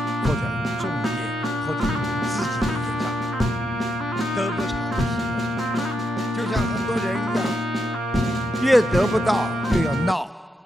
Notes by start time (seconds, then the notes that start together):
Already playing: A#2 A#3 D4
0.06 snare
0.25 A#3, concert bass drum, snare
0.65 snare
0.80 D4 F4
1.04 D#4, snare
1.44 D4, snare
1.80 D4 F4, concert bass drum, snare
1.90 D#4
1.95 D4
2.03 snare
2.22 snare
2.39 C4 F4, snare
2.61 D4, concert bass drum, snare
2.69 D#4
2.76 D4
2.82 snare
3.00 snare
3.21 snare
3.33 C4
3.40 A#3, concert bass drum, snare
3.80 snare
4.00 D4
4.12 F4
4.19 D#4, snare
4.49 D#4 F4
4.59 D4, snare
4.91 C4
4.98 A#3, concert bass drum, snare
5.18 snare
5.38 snare
5.57 C4, snare
5.74 F4, snare
5.78 D4
5.85 D#4
5.92 D4
5.98 snare
6.17 snare
6.37 snare
6.46 C4 F4
6.56 A#3, concert bass drum, snare
6.76 snare
6.96 snare
7.15 D4
7.28 F4
7.35 D#4, snare
7.75 snare
7.95 A#3
8.14 concert bass drum, snare
8.34 snare
8.54 snare
8.73 snare
8.93 concert bass drum, snare
9.32 snare
9.64 C5
9.71 A#4, concert bass drum, snare
9.92 snare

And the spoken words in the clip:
或者众业或者自己的业障，得不偿失啊！就像很多人一样，越得不到越要闹。